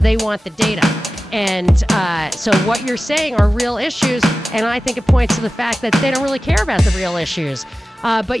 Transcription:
0.19 closed hi-hat medium
0.62 snare medium
0.62 closed hi-hat medium
0.83 snare loud
1.05 closed hi-hat medium
1.18 closed hi-hat soft
1.47 closed hi-hat medium
1.68 kick loud
1.90 snare medium
1.90 closed hi-hat medium
2.32 closed hi-hat medium
2.53 snare loud
2.75 closed hi-hat medium
2.88 closed hi-hat soft
3.17 closed hi-hat medium
3.39 kick loud
3.60 closed hi-hat medium
4.03 snare medium
4.03 closed hi-hat medium
4.24 snare loud
4.45 closed hi-hat medium
4.58 closed hi-hat soft
4.88 closed hi-hat medium
5.09 kick loud
5.30 snare medium
5.30 closed hi-hat medium
5.73 closed hi-hat medium
5.94 snare loud
6.15 closed hi-hat medium
6.28 closed hi-hat soft
6.49 kick medium
6.57 closed hi-hat medium
6.79 kick loud
6.79 crash medium

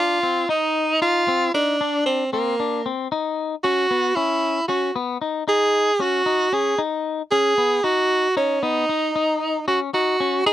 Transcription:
0.00 0.18 D4 medium
0.00 0.46 F4 loud
0.23 0.44 C4 medium
0.49 0.92 D#4 medium
0.49 0.98 D#4 medium
1.02 1.23 D#4 medium
1.02 1.51 F4 medium
1.28 1.49 C4 medium
1.54 2.03 D4 medium
1.54 1.76 D#4 medium
1.81 2.23 D4 medium
2.06 2.31 C4 medium
2.33 2.88 A#3 medium
2.33 2.54 C4 medium
2.60 2.81 D4 medium
2.86 3.07 C4 medium
3.12 3.55 D#4 medium
3.64 3.86 C#4 medium
3.64 4.17 F#4 medium
3.91 4.12 B3 medium
4.15 4.59 C#4 medium
4.15 4.67 E4 medium
4.68 4.91 C#4 medium
4.68 4.93 F#4 medium
4.96 5.17 B3 medium
5.22 5.43 D#4 medium
5.48 5.90 D#4 medium
5.48 6.03 G#4 loud
6.00 6.21 C#4 medium
6.00 6.55 F#4 medium
6.26 6.48 D#4 medium
6.53 6.74 C#4 medium
6.53 6.79 G#4 medium
6.78 7.22 D#4 medium
7.31 7.53 C#4 medium
7.31 7.85 G#4 loud
7.58 7.79 B3 medium
7.84 8.27 D#4 medium
7.84 8.37 F#4 medium
8.37 8.65 C#4 medium
8.37 8.58 D#4 medium
8.63 8.84 B3 medium
8.63 9.67 D#4 medium
8.89 9.11 D#4 medium
9.16 9.59 D#4 medium
9.68 9.89 C#4 medium
9.68 9.80 F#4 medium
9.94 10.16 D#4 medium
9.94 10.43 F#4 medium
10.20 10.42 C#4 medium
10.46 10.53 D#4 medium
10.46 10.53 G#4 loud

